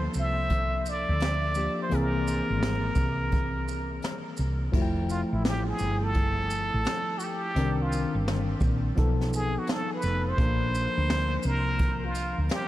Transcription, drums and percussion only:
0.14 shaker soft
0.50 kick medium
0.50 closed hi-hat loud
0.86 shaker medium
1.20 snare medium
1.20 closed hi-hat medium
1.55 shaker soft
1.91 closed hi-hat medium
2.28 shaker soft
2.63 snare loud
2.63 closed hi-hat medium
2.96 kick medium
2.96 closed hi-hat soft
2.96 shaker soft
3.32 kick medium
3.32 closed hi-hat medium
3.68 closed hi-hat medium
3.68 shaker medium
4.02 snare medium
4.02 closed hi-hat medium
4.37 shaker soft
4.74 kick loud
4.74 crash medium
5.10 shaker soft
5.45 snare loud
5.45 closed hi-hat medium
5.79 shaker soft
6.14 kick medium
6.14 closed hi-hat medium
6.51 closed hi-hat medium
6.51 shaker medium
6.85 snare loud
6.85 closed hi-hat medium
7.20 shaker soft
7.56 closed hi-hat medium
7.93 shaker soft
8.28 snare loud
8.28 closed hi-hat medium
8.61 kick medium
8.61 closed hi-hat soft
8.61 shaker soft
8.97 kick medium
8.97 closed hi-hat medium
9.21 snare soft
9.33 shaker medium
9.67 snare loud
9.67 closed hi-hat medium
10.02 shaker soft
10.38 kick loud
10.38 closed hi-hat medium
10.75 shaker medium
11.10 snare loud
11.10 closed hi-hat medium
11.43 shaker soft
11.79 kick medium
11.79 closed hi-hat medium
12.15 closed hi-hat medium
12.15 shaker medium
12.49 snare loud
12.49 closed hi-hat medium

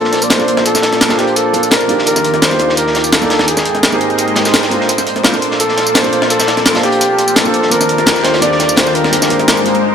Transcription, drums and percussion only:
0.04 snare soft
0.13 snare medium
0.13 closed hi-hat medium
0.13 open hi-hat medium
0.13 tambourine soft
0.22 closed hi-hat soft
0.22 tambourine medium
0.30 snare loud
0.30 closed hi-hat medium
0.30 closed hi-hat loud
0.30 tambourine soft
0.39 snare soft
0.39 tambourine soft
0.48 closed hi-hat medium
0.57 snare soft
0.65 closed hi-hat medium
0.65 tambourine soft
0.75 snare medium
0.75 snare soft
0.75 tambourine medium
0.82 snare loud
0.82 closed hi-hat medium
0.93 snare soft
0.93 closed hi-hat soft
1.01 snare loud
1.01 closed hi-hat medium
1.01 tambourine soft
1.10 snare medium
1.10 closed hi-hat medium
1.10 tambourine soft
1.18 snare soft
1.18 closed hi-hat medium
1.27 closed hi-hat medium
1.36 closed hi-hat medium
1.36 tambourine soft
1.53 closed hi-hat medium
1.53 tambourine soft
1.63 closed hi-hat soft
1.63 tambourine medium
1.71 snare loud
1.71 closed hi-hat medium
1.71 tambourine soft
1.81 tambourine soft
1.89 closed hi-hat medium
1.99 snare soft
2.06 closed hi-hat medium
2.06 tambourine soft
2.16 snare soft
2.16 closed hi-hat soft
2.16 tambourine medium
2.24 closed hi-hat medium
2.34 snare soft
2.34 closed hi-hat soft
2.42 snare loud
2.42 closed hi-hat medium
2.42 tambourine soft
2.51 snare medium
2.51 tambourine soft
2.59 snare soft
2.59 closed hi-hat medium
2.69 snare soft
2.77 closed hi-hat medium
2.77 tambourine soft
2.87 snare soft
2.95 snare medium
2.95 closed hi-hat medium
2.95 open hi-hat medium
2.95 tambourine soft
3.04 closed hi-hat soft
3.04 tambourine medium
3.12 snare loud
3.12 closed hi-hat medium
3.12 tambourine soft
3.22 snare soft
3.22 tambourine soft
3.30 snare loud
3.30 closed hi-hat medium
3.39 snare medium
3.39 snare soft
3.39 closed hi-hat medium
3.48 closed hi-hat medium
3.48 tambourine soft
3.57 snare medium
3.57 snare soft
3.57 tambourine medium
3.65 closed hi-hat medium
3.75 snare soft
3.75 closed hi-hat soft
3.83 snare loud
3.83 closed hi-hat medium
3.83 tambourine soft
3.92 tambourine soft
4.00 closed hi-hat medium
4.10 closed hi-hat soft
4.18 closed hi-hat medium
4.18 tambourine soft
4.28 closed hi-hat soft
4.36 snare loud
4.36 closed hi-hat medium
4.36 tambourine soft
4.45 snare medium
4.45 closed hi-hat medium
4.45 tambourine medium
4.53 snare loud
4.53 closed hi-hat medium
4.53 tambourine soft
4.63 snare loud
4.63 closed hi-hat medium
4.63 tambourine soft
4.71 closed hi-hat medium
4.81 snare soft
4.89 closed hi-hat medium
4.89 tambourine soft
4.98 snare soft
4.98 closed hi-hat soft
4.98 tambourine medium
5.07 closed hi-hat medium
5.16 snare soft
5.16 closed hi-hat soft
5.24 snare loud
5.24 closed hi-hat loud
5.24 closed hi-hat medium
5.24 tambourine soft
5.33 snare medium
5.33 tambourine soft
5.42 closed hi-hat medium
5.52 snare medium
5.60 closed hi-hat medium
5.60 tambourine soft
5.68 snare soft
5.77 snare medium
5.77 closed hi-hat medium
5.77 open hi-hat medium
5.77 tambourine soft
5.86 closed hi-hat soft
5.86 tambourine medium
5.95 snare loud
5.95 closed hi-hat medium
5.95 tambourine soft
6.04 snare soft
6.04 tambourine soft
6.13 closed hi-hat medium
6.22 snare soft
6.30 closed hi-hat medium
6.30 tambourine medium
6.39 snare medium
6.39 snare soft
6.39 tambourine medium
6.47 snare loud
6.47 closed hi-hat medium
6.57 snare soft
6.57 closed hi-hat soft
6.65 snare loud
6.65 closed hi-hat medium
6.65 tambourine soft
6.75 snare loud
6.75 closed hi-hat medium
6.75 tambourine soft
6.83 snare medium
6.83 snare soft
6.83 closed hi-hat medium
6.92 closed hi-hat medium
7.01 closed hi-hat medium
7.01 tambourine medium
7.18 closed hi-hat medium
7.18 tambourine soft
7.28 closed hi-hat soft
7.28 tambourine medium
7.36 snare loud
7.36 closed hi-hat medium
7.36 closed hi-hat loud
7.36 tambourine medium
7.45 tambourine soft
7.54 closed hi-hat medium
7.62 snare soft
7.71 closed hi-hat medium
7.71 tambourine medium
7.81 snare soft
7.81 closed hi-hat soft
7.81 tambourine medium
7.89 closed hi-hat medium
7.98 snare soft
7.98 closed hi-hat soft
8.06 snare loud
8.06 closed hi-hat medium
8.06 tambourine soft
8.16 snare medium
8.16 tambourine soft
8.24 snare loud
8.24 snare soft
8.24 closed hi-hat medium
8.34 snare medium
8.34 closed hi-hat medium
8.42 closed hi-hat medium
8.42 tambourine soft
8.52 snare soft
8.59 snare medium
8.59 closed hi-hat medium
8.59 open hi-hat medium
8.59 tambourine soft
8.69 closed hi-hat soft
8.69 tambourine medium
8.76 snare loud
8.76 closed hi-hat medium
8.76 closed hi-hat loud
8.76 tambourine medium
8.86 snare soft
8.86 tambourine soft
8.95 closed hi-hat medium
9.04 snare soft
9.13 closed hi-hat loud
9.13 closed hi-hat medium
9.13 tambourine medium
9.22 snare medium
9.22 snare soft
9.22 tambourine medium
9.30 closed hi-hat medium
9.39 snare soft
9.39 closed hi-hat soft
9.48 snare loud
9.48 closed hi-hat medium
9.48 tambourine soft
9.57 tambourine soft
9.66 closed hi-hat medium
9.75 closed hi-hat soft

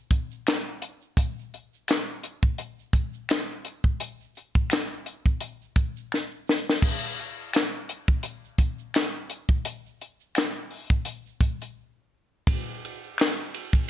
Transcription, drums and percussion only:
0.11 kick medium
0.11 closed hi-hat medium
0.31 shaker soft
0.47 finger snap medium
0.47 snare loud
0.47 clap medium
0.47 closed hi-hat medium
0.47 shaker medium
0.66 shaker soft
0.82 closed hi-hat medium
0.82 shaker soft
1.01 shaker soft
1.17 kick loud
1.17 closed hi-hat loud
1.17 shaker medium
1.39 shaker soft
1.54 closed hi-hat medium
1.54 shaker soft
1.74 shaker soft
1.88 finger snap medium
1.88 snare loud
1.88 clap medium
1.88 closed hi-hat medium
1.88 shaker medium
2.09 shaker soft
2.23 closed hi-hat medium
2.43 kick medium
2.43 shaker soft
2.58 closed hi-hat medium
2.58 shaker medium
2.79 shaker soft
2.93 kick medium
2.93 closed hi-hat medium
3.14 shaker medium
3.29 finger snap medium
3.29 snare loud
3.29 clap medium
3.29 closed hi-hat medium
3.29 shaker medium
3.49 shaker soft
3.65 closed hi-hat medium
3.65 shaker soft
3.84 kick medium
3.84 shaker soft
4.00 closed hi-hat loud
4.00 shaker medium
4.21 shaker soft
4.35 closed hi-hat soft
4.35 shaker soft
4.55 kick loud
4.55 shaker soft
4.70 finger snap medium
4.70 snare loud
4.70 clap medium
4.70 closed hi-hat medium
4.70 shaker medium
4.91 shaker soft
5.06 closed hi-hat medium
5.26 kick medium
5.26 shaker soft
5.41 closed hi-hat medium
5.41 shaker medium
5.62 shaker soft
5.76 kick medium
5.76 closed hi-hat medium
5.97 shaker medium
6.12 finger snap medium
6.12 snare medium
6.12 shaker medium
6.31 shaker soft
6.47 snare medium
6.47 shaker soft
6.67 snare medium
6.67 shaker soft
6.82 kick loud
6.82 crash loud
6.82 shaker medium
7.04 shaker soft
7.19 closed hi-hat soft
7.19 shaker soft
7.39 shaker medium
7.53 finger snap medium
7.53 snare loud
7.53 clap medium
7.53 closed hi-hat loud
7.53 shaker medium
7.73 shaker soft
7.89 closed hi-hat medium
8.08 kick medium
8.08 shaker soft
8.23 closed hi-hat medium
8.23 shaker medium
8.45 shaker soft
8.58 kick medium
8.58 closed hi-hat medium
8.79 shaker medium
8.94 finger snap medium
8.94 snare loud
8.94 clap medium
8.94 closed hi-hat medium
8.94 shaker medium
9.13 shaker soft
9.30 closed hi-hat medium
9.48 kick medium
9.48 shaker soft
9.65 closed hi-hat loud
9.65 shaker medium
9.86 shaker soft
10.01 closed hi-hat medium
10.01 shaker soft
10.20 shaker soft
10.35 finger snap medium
10.35 snare loud
10.35 clap medium
10.35 closed hi-hat medium
10.35 shaker medium
10.55 shaker soft
10.71 open hi-hat soft
10.90 kick medium
10.90 closed hi-hat soft
10.90 shaker soft
11.05 closed hi-hat medium
11.05 shaker medium
11.26 shaker soft
11.41 kick medium
11.41 closed hi-hat medium
11.61 closed hi-hat medium
11.61 shaker medium
12.47 kick loud
12.47 ride medium
12.47 shaker medium
12.68 shaker soft
12.85 ride soft
13.03 shaker medium
13.18 finger snap medium
13.18 snare loud
13.18 ride medium
13.18 shaker medium
13.22 clap loud
13.39 shaker soft
13.54 ride medium
13.73 kick medium
13.73 ride soft
13.73 shaker soft

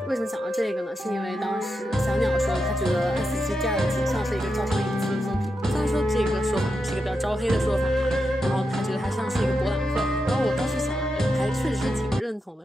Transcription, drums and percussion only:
1.93 riq medium
1.93 frame drum medium
1.93 tombak dum medium
2.25 riq soft
2.54 riq soft
2.54 tombak tek medium
2.54 frame drum medium
2.85 riq medium
2.85 frame drum medium
2.85 tombak dum loud
3.02 riq soft
3.16 riq soft
3.16 tombak tek medium
3.16 frame drum medium
3.78 riq medium
3.78 frame drum medium
3.78 tombak dum medium
4.10 riq soft
4.40 riq soft
4.40 tombak tek medium
4.40 frame drum medium
4.70 riq medium
4.70 frame drum medium
4.70 tombak dum loud
4.87 riq soft
5.02 riq medium
5.02 frame drum medium
5.64 riq medium
5.64 frame drum medium
5.64 tombak dum medium
5.95 riq soft
6.26 riq medium
6.26 tombak tek medium
6.26 frame drum medium
6.57 riq medium
6.57 frame drum loud
6.57 tombak dum medium
6.73 riq soft
6.88 riq soft
6.88 tombak tek medium
6.88 frame drum medium
7.19 tombak ka soft
7.49 riq medium
7.49 frame drum loud
7.49 tombak dum medium
7.81 riq soft
7.97 riq soft
8.11 riq soft
8.11 tombak tek medium
8.11 frame drum medium
8.42 riq medium
8.42 tombak dum medium
8.42 frame drum medium
8.58 riq soft
8.73 riq medium
8.73 tombak tek medium
8.73 frame drum medium
8.81 tombak ka medium
8.88 tombak tek medium
8.97 tombak ka medium
9.04 riq soft
9.04 tombak tek medium
9.12 tombak ka medium
9.19 tombak tek loud
9.27 tombak ka loud
9.35 riq medium
9.35 tombak dum medium
9.35 frame drum medium
9.67 riq soft
9.96 riq medium
9.96 tombak tek medium
9.96 frame drum medium
10.27 riq medium
10.27 tombak dum medium
10.27 frame drum medium
10.44 riq soft
10.58 riq medium
10.58 tombak tek medium
10.58 frame drum medium
10.89 tombak ka soft
11.19 riq medium
11.19 frame drum medium
11.19 tombak dum medium
11.51 riq soft
11.81 riq medium
11.81 tombak tek medium
11.81 frame drum medium
12.12 riq medium
12.12 tombak dum loud
12.12 frame drum medium

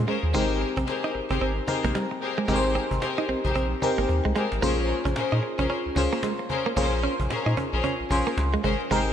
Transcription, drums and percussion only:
0.07 cajon slap soft
0.23 cajon slap soft
0.34 cajon bass loud
0.77 cajon bass loud
0.88 cajon slap loud
1.14 cajon slap soft
1.30 cajon bass medium
1.68 cajon bass loud
1.84 cajon bass medium
1.95 cajon slap loud
2.22 cajon slap soft
2.37 cajon slap soft
2.48 cajon bass loud
2.75 cajon slap soft
2.91 cajon bass loud
3.02 cajon slap loud
3.29 cajon slap soft
3.45 cajon bass medium
3.55 cajon bass medium
3.82 cajon bass loud
3.82 cajon slap medium
4.09 cajon slap medium
4.36 cajon slap medium
4.52 cajon slap medium
4.63 cajon bass loud
5.05 cajon bass loud
5.16 cajon slap loud
5.32 cajon slap soft
5.59 cajon bass loud
5.85 cajon slap soft
5.96 cajon bass loud
5.96 cajon slap medium
6.23 cajon slap loud
6.39 cajon slap soft
6.50 cajon bass medium
6.66 cajon slap soft
6.77 cajon bass loud
6.93 cajon slap soft
7.20 cajon bass loud
7.30 cajon slap loud
7.57 cajon bass loud
7.84 cajon bass loud
8.00 cajon slap soft
8.11 cajon bass loud
8.11 cajon slap medium
8.27 cajon slap soft
8.38 cajon slap loud
8.54 cajon slap soft
8.64 cajon bass medium
8.80 cajon slap soft
8.91 cajon bass loud
9.07 cajon slap soft

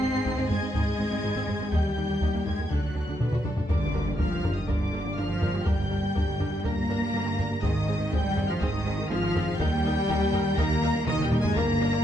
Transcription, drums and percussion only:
0.25 taiko medium
0.50 taiko low medium
0.74 taiko medium
1.48 taiko low medium
1.72 taiko loud
2.21 taiko medium
2.46 taiko low medium
2.71 taiko medium
3.20 taiko low-mid loud
3.32 taiko low-mid loud
3.45 taiko low-mid loud
3.57 taiko low loud
3.69 taiko loud
4.19 taiko medium
4.44 taiko low medium
4.68 taiko medium
5.42 taiko low medium
5.54 taiko rim soft
5.66 taiko loud
6.16 taiko medium
6.40 taiko low medium
6.65 taiko medium
7.27 taiko rim soft
7.39 taiko low medium
7.63 taiko loud
8.13 taiko medium
8.37 taiko low medium
8.61 taiko medium
9.23 taiko rim soft
9.35 taiko low medium
9.60 taiko loud
10.09 taiko loud
10.34 taiko low medium
10.58 taiko loud
11.07 taiko low-mid loud
11.19 taiko low-mid loud
11.32 taiko low-mid loud
11.44 taiko low loud
11.56 taiko loud
11.93 taiko rim medium

